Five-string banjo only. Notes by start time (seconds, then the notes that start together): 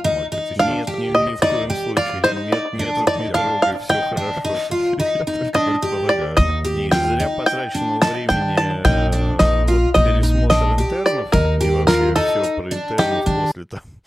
0.59 F5
1.15 D#5
1.42 D5
1.97 D5
2.24 C5
2.52 D5
3.07 D5
3.34 F5
3.62 F5
3.90 G5
5.55 D#5
6.09 D5
6.37 D#5
6.91 G5
7.46 G5
8.02 A5
8.29 G5
8.57 A5
8.85 G5
9.39 D#5
9.94 D#5
10.50 D#5
11.06 D5
11.32 A#4
11.87 A#4
12.16 A4
12.99 G4